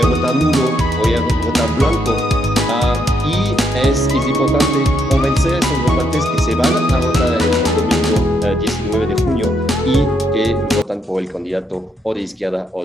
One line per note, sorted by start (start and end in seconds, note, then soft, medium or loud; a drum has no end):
0.02 0.21 E2 loud
0.02 0.79 E3 medium
0.02 0.53 E3 medium
0.02 0.41 B3 medium
0.02 0.80 B3 medium
0.02 1.04 B3 medium
0.02 0.41 D#4 medium
0.02 0.42 E4 medium
0.02 0.42 G#4 medium
0.02 0.42 D#5 medium
0.02 0.29 D#6 loud
0.02 kick loud
0.02 closed hi-hat medium
0.15 closed hi-hat medium
0.28 0.79 D#4 medium
0.28 0.57 D#6 loud
0.28 closed hi-hat medium
0.41 0.59 E2 medium
0.41 closed hi-hat medium
0.53 1.31 E3 medium
0.53 1.31 B3 medium
0.53 1.31 D#4 medium
0.53 1.55 G#4 medium
0.53 1.32 G#4 medium
0.53 1.32 D#5 medium
0.53 0.80 C#6 loud
0.53 snare loud
0.53 closed hi-hat medium
0.53 tambourine medium
0.67 closed hi-hat medium
0.79 0.97 E2 loud
0.79 1.04 B3 soft
0.79 1.30 D#4 medium
0.79 1.04 E4 soft
0.79 1.77 B5 loud
0.79 kick loud
0.79 closed hi-hat medium
0.92 closed hi-hat medium
1.04 1.23 E2 loud
1.04 1.30 E3 medium
1.04 1.80 B3 medium
1.04 1.30 B3 medium
1.04 1.28 E4 medium
1.04 kick medium
1.04 closed hi-hat loud
1.17 closed hi-hat soft
1.29 1.48 E2 loud
1.29 1.79 B3 soft
1.29 2.31 D#4 medium
1.29 1.80 E4 medium
1.29 kick medium
1.29 closed hi-hat medium
1.43 closed hi-hat soft
1.55 1.73 D#2 loud
1.55 2.56 G#4 medium
1.55 snare loud
1.55 closed hi-hat medium
1.55 tambourine medium
1.68 closed hi-hat medium
1.80 2.17 G#1 loud
1.80 2.53 G#2 medium
1.80 2.84 G#2 medium
1.80 2.84 D#3 medium
1.80 2.81 G#3 medium
1.80 2.05 B3 medium
1.80 2.41 D#4 medium
1.80 2.42 G#4 medium
1.80 2.42 B4 medium
1.80 1.93 C#6 loud
1.80 kick loud
1.80 closed hi-hat medium
1.93 closed hi-hat medium
2.06 3.07 B3 medium
2.06 2.60 D#6 loud
2.06 closed hi-hat medium
2.18 closed hi-hat medium
2.31 2.45 C#4 medium
2.31 kick medium
2.31 closed hi-hat medium
2.44 2.62 G#1 medium
2.44 2.81 D#4 medium
2.44 closed hi-hat medium
2.56 3.34 D#4 medium
2.56 3.58 G#4 medium
2.56 3.34 G#4 medium
2.56 3.35 B4 medium
2.56 2.85 B5 medium
2.56 snare loud
2.56 closed hi-hat medium
2.56 tambourine medium
2.69 closed hi-hat medium
2.82 3.01 G#1 loud
2.82 3.07 D#3 soft
2.82 3.07 G#3 medium
2.82 3.33 D#4 medium
2.82 3.85 D#6 medium
2.82 kick medium
2.82 closed hi-hat medium
2.95 closed hi-hat medium
3.07 3.26 G#1 loud
3.07 3.84 G#2 medium
3.07 3.85 D#3 medium
3.07 3.84 G#3 loud
3.07 3.89 B3 medium
3.07 kick medium
3.07 closed hi-hat loud
3.20 closed hi-hat soft
3.33 3.51 G#1 loud
3.33 4.12 D#4 medium
3.33 closed hi-hat medium
3.46 closed hi-hat soft
3.58 3.77 G#1 medium
3.58 4.60 G#4 medium
3.58 snare loud
3.58 closed hi-hat medium
3.58 tambourine medium
3.72 closed hi-hat medium
3.82 4.21 C#2 loud
3.82 4.56 C#3 medium
3.82 4.87 C#3 medium
3.82 4.09 E3 medium
3.82 4.87 G#3 medium
3.82 4.84 C#4 medium
3.82 4.45 C#4 medium
3.82 4.45 D#4 medium
3.82 4.45 E4 medium
3.82 4.45 G#4 medium
3.82 4.45 D#5 loud
3.82 kick loud
3.82 closed hi-hat medium
3.97 closed hi-hat medium
4.09 5.87 E3 medium
4.09 4.57 C#6 loud
4.09 closed hi-hat medium
4.22 closed hi-hat medium
4.35 4.85 D#4 medium
4.35 closed hi-hat medium
4.48 4.66 C#2 medium
4.48 closed hi-hat medium
4.60 5.38 E3 medium
4.60 5.37 C#4 medium
4.60 5.38 D#4 medium
4.60 5.61 G#4 medium
4.60 5.38 G#4 medium
4.60 5.38 D#5 medium
4.60 5.08 C#6 medium
4.60 snare loud
4.60 closed hi-hat medium
4.60 tambourine medium
4.73 closed hi-hat medium
4.85 5.04 C#2 medium
4.85 5.10 G#3 soft
4.85 5.11 C#4 medium
4.85 4.99 C#4 medium
4.85 kick loud
4.85 closed hi-hat medium
4.99 5.35 D#4 medium
4.99 closed hi-hat medium
5.11 5.30 C#2 loud
5.11 5.87 C#3 medium
5.11 7.14 G#3 medium
5.11 5.87 G#3 medium
5.11 5.88 C#4 loud
5.11 5.59 D#6 loud
5.11 kick loud
5.11 closed hi-hat loud
5.24 closed hi-hat soft
5.36 5.55 C#2 loud
5.36 6.15 D#4 medium
5.36 kick loud
5.36 closed hi-hat medium
5.49 closed hi-hat medium
5.62 5.81 C#2 medium
5.62 6.62 G#4 medium
5.62 5.86 B5 medium
5.62 snare loud
5.62 closed hi-hat medium
5.62 tambourine medium
5.75 closed hi-hat medium
5.87 6.24 E2 loud
5.87 6.12 E3 medium
5.87 6.60 E3 medium
5.87 7.14 E3 medium
5.87 6.48 B3 medium
5.87 6.90 B3 medium
5.87 6.48 D#4 medium
5.87 6.48 E4 medium
5.87 6.49 G#4 medium
5.87 6.49 D#5 medium
5.87 6.00 C#6 medium
5.87 kick loud
5.87 closed hi-hat medium
6.00 closed hi-hat medium
6.12 8.16 E3 medium
6.12 6.61 D#6 loud
6.12 closed hi-hat medium
6.26 closed hi-hat medium
6.38 6.88 D#4 medium
6.38 kick loud
6.38 closed hi-hat medium
6.51 6.69 E2 medium
6.51 closed hi-hat medium
6.63 7.41 E3 medium
6.63 7.41 B3 medium
6.63 7.41 D#4 medium
6.63 7.64 G#4 medium
6.63 7.41 G#4 medium
6.63 7.41 D#5 medium
6.63 7.17 D#6 loud
6.63 snare loud
6.63 closed hi-hat medium
6.63 tambourine medium
6.77 closed hi-hat medium
6.89 7.08 E2 loud
6.89 7.14 B3 soft
6.89 7.01 C#4 medium
6.89 7.14 E4 soft
6.89 kick loud
6.89 closed hi-hat medium
7.01 7.38 D#4 medium
7.01 closed hi-hat medium
7.14 7.33 E2 loud
7.14 7.40 E3 medium
7.14 8.21 B3 medium
7.14 7.40 B3 medium
7.14 7.38 E4 loud
7.14 7.40 E6 loud
7.14 kick loud
7.14 snare medium
7.14 closed hi-hat loud
7.27 closed hi-hat soft
7.39 7.58 E2 medium
7.39 8.17 B3 soft
7.39 7.89 D#4 medium
7.39 8.16 E4 medium
7.39 7.68 B4 medium
7.39 snare medium
7.39 closed hi-hat medium
7.53 snare medium
7.53 closed hi-hat soft
7.65 7.84 E2 loud
7.65 8.21 G#4 medium
7.65 7.93 A4 loud
7.65 snare medium
7.65 closed hi-hat medium
7.78 closed hi-hat medium
7.91 8.09 D#2 medium
7.91 8.21 D#4 medium
7.91 8.93 G#4 loud
7.91 snare loud
7.91 closed hi-hat medium
8.04 snare loud
8.04 closed hi-hat medium
8.15 8.35 E1 medium
8.15 8.88 E3 medium
8.15 8.93 G#3 medium
8.15 8.94 E4 medium
8.15 8.94 F#4 medium
8.15 8.94 B4 medium
8.15 kick loud
8.15 closed hi-hat medium
8.42 8.60 E1 medium
8.42 closed hi-hat medium
8.67 8.85 E1 loud
8.67 snare loud
8.67 closed hi-hat medium
8.92 9.11 E1 medium
8.92 9.31 F#4 medium
8.92 closed hi-hat medium
9.18 9.36 E1 loud
9.18 kick medium
9.18 closed hi-hat loud
9.31 9.46 E4 medium
9.43 9.70 E2 medium
9.43 9.94 G#3 medium
9.43 9.94 E4 medium
9.43 9.93 F#4 medium
9.43 9.94 B4 medium
9.43 9.69 B4 medium
9.43 closed hi-hat medium
9.68 9.87 E1 medium
9.68 10.05 A4 medium
9.68 snare loud
9.68 closed hi-hat medium
9.94 10.31 F#1 loud
9.94 10.75 A3 medium
9.94 10.76 C#4 medium
9.94 10.76 F#4 medium
9.94 10.76 C#5 medium
9.94 kick loud
9.94 closed hi-hat medium
10.05 10.21 G#4 medium
10.20 10.82 G#4 loud
10.20 closed hi-hat medium
10.45 10.63 F#1 medium
10.45 closed hi-hat medium
10.70 10.82 F#1 loud
10.70 snare loud
10.70 closed hi-hat medium